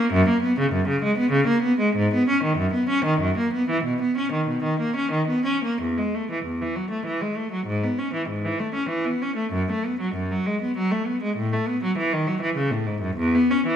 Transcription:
Already playing: A#3
0.13 F#2
0.29 A#3
0.43 B3
0.59 C#3
0.72 F#2
0.88 C#3
1.03 G#3
1.18 B3
1.32 C#3
1.48 A#3
1.62 B3
1.80 G#3
1.96 G#2
2.14 B3
2.29 C#4
2.44 D#3
2.58 F#2
2.74 B3
2.89 C#4
3.05 D#3
3.20 F#2
3.38 A#3
3.53 B3
3.70 E3
3.84 B2
4.02 B3
4.18 C#4
4.33 D#3
4.47 B2
4.63 D#3
4.80 A#3
4.96 C#4
5.12 D#3
5.28 B3
5.45 C#4
5.64 A#3
5.82 E2
5.97 G#3
6.15 A3
6.31 E3
6.45 E2
6.61 E3
6.75 F#3
6.91 A3
7.06 E3
7.21 G#3
7.36 A3
7.52 F#3
7.67 G#2
7.83 B3
7.98 C#4
8.14 E3
8.28 G#2
8.45 E3
8.59 A3
8.74 C#4
8.89 E3
9.05 B3
9.22 C#4
9.36 A3
9.52 F#2
9.71 A3
9.86 B3
10.00 F#3
10.15 F#2
10.31 F#3
10.46 G#3
10.62 B3
10.77 F#3
10.91 A3
11.07 B3
11.23 G#3
11.37 A2
11.53 A3
11.67 B3
11.84 F#3
11.98 E3
12.13 D#3
12.27 F#3
12.41 E3
12.57 C#3
12.71 A2
12.86 G#2
13.02 F#2
13.17 E2
13.35 B3
13.50 C#4
13.67 E3

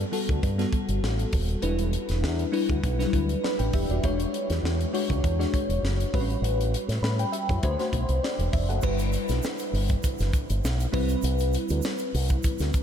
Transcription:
Already playing: G3 B3 F#4 A4
0.12 G3 B3 F#4 A4, open hi-hat
0.29 D2, kick, closed hi-hat
0.43 G2, kick, closed hi-hat
0.58 G3 B3 F#4 A4, snare, closed hi-hat
0.73 kick, closed hi-hat
0.89 G1, closed hi-hat
1.03 A1, snare
1.19 closed hi-hat
1.33 D#1, kick, open hi-hat
1.49 closed hi-hat
1.62 E1 G3 D4 E4 B4, closed hi-hat
1.79 closed hi-hat
1.93 closed hi-hat
2.09 E1, snare, closed hi-hat
2.23 E2, snare
2.39 closed hi-hat
2.52 G3 D4 E4 B4, open hi-hat
2.69 D2, kick, closed hi-hat
2.84 B1, kick, closed hi-hat
2.98 F#3 D4 E4 B4, snare, closed hi-hat
3.05 G3
3.13 D2, kick, closed hi-hat
3.29 closed hi-hat
3.43 D5 B5, snare
3.59 A1 B4 G5, closed hi-hat
3.73 E1 G4 E5, kick, open hi-hat
3.89 D#1 F#4 D5, closed hi-hat
4.04 E1 G#3 D4 F#4 C#5, kick, closed hi-hat
4.20 closed hi-hat
4.34 closed hi-hat
4.50 E2, snare, closed hi-hat
4.63 E2, snare
4.81 closed hi-hat
4.93 G#3 D4 F#4 C#5, open hi-hat
5.10 C#2, kick
5.24 E2, kick, closed hi-hat
5.39 G#3 D4 F#4 C#5, snare, closed hi-hat
5.54 kick, closed hi-hat
5.69 E1, closed hi-hat
5.83 F#1, snare
6.00 closed hi-hat
6.14 A1 G3 C4 F#4 B4, kick, open hi-hat
6.20 C#4
6.30 closed hi-hat
6.42 A1, closed hi-hat
6.61 closed hi-hat
6.74 closed hi-hat
6.88 A2, snare, closed hi-hat
7.02 A2 B5, snare
7.19 B4 G5, closed hi-hat
7.32 G4 E5, closed hi-hat
7.49 F#2 E4 C#5, kick, closed hi-hat
7.63 D2 A3 D4 F#4 C5, kick, closed hi-hat
7.78 A3 D4 F#4 C5, snare, closed hi-hat
7.93 B1, kick, closed hi-hat
8.09 C2, closed hi-hat
8.23 F#4 D5, snare
8.39 E1, closed hi-hat
8.53 F1 E5, kick, open hi-hat
8.69 F#1 A4 F#5, closed hi-hat
8.82 G1 G3 D4 E4 B4, kick, crash, shaker
8.99 closed hi-hat, shaker
9.12 closed hi-hat, shaker
9.28 B1, snare, closed hi-hat, shaker
9.43 snare, shaker
9.59 closed hi-hat, shaker
9.73 G1, open hi-hat
9.88 kick, shaker
10.03 kick, closed hi-hat, shaker
10.18 F#1, snare, closed hi-hat, shaker
10.33 kick, closed hi-hat, shaker
10.50 G1, closed hi-hat, shaker
10.64 B1, snare, shaker
10.80 closed hi-hat, shaker
10.92 C2 G3 C4 E4 B4, kick, open hi-hat
11.09 closed hi-hat, shaker
11.22 C2, closed hi-hat, shaker
11.39 closed hi-hat, shaker
11.53 closed hi-hat, shaker
11.69 D2, closed hi-hat, shaker
11.82 snare, shaker
11.98 closed hi-hat, shaker
12.14 C2, open hi-hat
12.29 kick, closed hi-hat, shaker
12.43 kick, closed hi-hat, shaker
12.59 D2, snare, closed hi-hat, shaker
12.73 kick, closed hi-hat, shaker

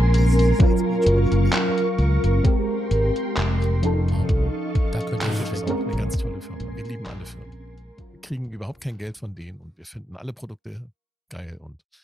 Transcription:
Already playing: A#1 G#3 C4 C#4 A#4 G#5 C6
0.14 closed hi-hat
0.39 closed hi-hat
0.59 F#3 C#4 F4 A#4 F5 C#6, kick, closed hi-hat
1.06 F#1, closed hi-hat
1.32 F#1, closed hi-hat
1.53 clap, closed hi-hat
1.78 closed hi-hat
1.98 C#2, closed hi-hat
2.24 F#1, closed hi-hat
2.43 G#3 C4 G4 A#4 G5 C6, kick, closed hi-hat
2.91 G#1, closed hi-hat
3.16 closed hi-hat
3.37 F1, clap, closed hi-hat
3.62 closed hi-hat
3.82 F3 C#4 D#4 A4 D#5 F5 C#6, closed hi-hat
4.08 closed hi-hat
4.29 C2, kick, closed hi-hat
4.75 kick, closed hi-hat
5.01 closed hi-hat
5.21 clap, closed hi-hat
5.47 closed hi-hat
5.66 G#3 C4 C#4 A#4 G#5 C6, closed hi-hat
5.93 A#1, closed hi-hat
6.14 kick, closed hi-hat
6.60 A#1, closed hi-hat
6.85 muted fingered electric bass stroke, closed hi-hat
7.06 A#1, clap, closed hi-hat
7.31 closed hi-hat
7.52 closed hi-hat
7.77 closed hi-hat
7.97 F#3 C#4 F4 A#4 F5 C#6, kick, closed hi-hat
8.44 F#1, closed hi-hat
8.70 F#1, closed hi-hat
8.90 clap, closed hi-hat
9.16 C#2, closed hi-hat
9.36 F#1, closed hi-hat
9.62 F#2, closed hi-hat

